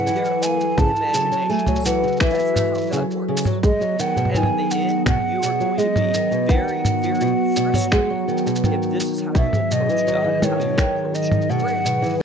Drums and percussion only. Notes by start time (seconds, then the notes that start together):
0.07 shaker
0.16 shaker
0.25 shaker
0.42 shaker
0.60 shaker
0.78 kick, mid tom, shaker
0.96 shaker
1.14 shaker
1.32 shaker
1.50 shaker
1.58 shaker
1.66 mid tom, shaker
1.76 shaker
1.85 shaker
2.03 shaker
2.07 shaker
2.12 shaker
2.16 finger snap, shaker
2.21 kick, shaker
2.25 shaker
2.30 shaker
2.34 shaker
2.39 shaker
2.56 mid tom, shaker
2.75 shaker
2.78 shaker
2.81 shaker
2.83 shaker
2.86 shaker
2.89 shaker
2.92 shaker
3.10 shaker
3.37 shaker
3.45 mid tom, shaker
3.63 kick, shaker
3.81 shaker
3.99 shaker
4.16 mid tom, shaker
4.25 mid tom
4.34 mid tom, shaker
4.43 mid tom
4.71 shaker
4.88 shaker
5.06 finger snap, kick, mid tom, shaker
5.42 shaker
5.60 shaker
5.78 shaker
5.96 mid tom, shaker
6.14 shaker
6.32 shaker
6.49 kick, shaker
6.68 shaker
6.85 mid tom, shaker
7.03 shaker
7.15 shaker
7.21 shaker
7.56 shaker
7.74 mid tom, shaker
7.92 finger snap, kick, shaker
8.28 shaker
8.37 shaker
8.47 shaker
8.55 shaker
8.64 mid tom, shaker
8.82 shaker
9.00 shaker
9.18 shaker
9.35 kick, shaker
9.53 mid tom, shaker
9.71 shaker
9.89 shaker
10.07 shaker
10.42 mid tom, shaker
10.61 shaker
10.78 finger snap, kick, shaker
11.15 shaker
11.31 mid tom, shaker
11.41 shaker
11.50 shaker
11.59 shaker
11.68 shaker
11.86 shaker
12.04 shaker
12.06 shaker
12.08 shaker
12.10 shaker
12.12 shaker
12.15 shaker
12.17 shaker